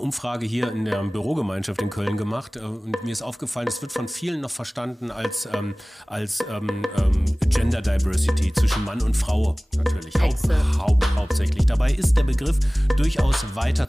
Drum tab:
HH |----------------|----------------|----------------|--x---x---x---x-|
SH |----------------|----------------|----------------|xxxxxxxxxxxxxxxx|
CP |----------------|----------------|----------------|------------x---|
SD |----r-r-----r-r-|----r----r-r----|----r-r-----r-rr|----r----r-r----|
BD |----------------|----------------|----------------|o--o-------o----|

HH |--x---x---x---x-|--x---x---x---x-|
SH |xxxxxxxxxxxxxxxx|xxxxxxxxxxxxxxxx|
CP |------------x---|------------x---|
SD |----r-r-----r-r-|----r----r-r----|
BD |------o-o--o----|o--o-------o----|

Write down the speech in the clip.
Umfrage hier in der Bürogemeinschaft in Köln gemacht äh, und mir ist aufgefallen, es wird von vielen noch verstanden als, ähm, als ähm, ähm, Gender Diversity zwischen Mann und Frau natürlich, hau hau hauptsächlich. Dabei ist der Begriff durchaus weiter